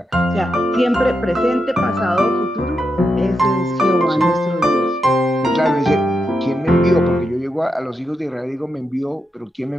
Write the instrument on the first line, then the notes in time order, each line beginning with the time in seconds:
grand piano
0.13 F2 F5 C6 F6
0.54 A3 C4 F4 D5 D6
0.74 E5 E6
0.94 C2 F5 C6 F6
1.35 A3 C4 F4 E5 E6
1.76 G2 D5 D6
1.97 E5 E6
2.18 G3 B3 F4 D5 D6
2.58 D2
2.78 B4 B5
2.98 B1 B2
3.40 C3 C5 A5 C6
3.80 A3 C4 F4 D5 D6
4.01 C5 C6
4.20 F3 C5 A5 C6
4.62 A3 C4 F4 D5 D6
5.03 C3 C5 G5 C6
5.45 A#3 C4 E4 A#4 A#5
5.66 A4 A5
5.86 G2 G4 E5 G5
6.27 A#3 C4 E4
6.67 F2 C3 A3 C4 F4 A4 F5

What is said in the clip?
O sea, siempre presente, pasado, futuro, ese es Jehová nuestro Dios. Y claro, dice, ¿quién me envió? Porque yo llego a, los hijos de Israel y digo, me envió, pero ¿quién me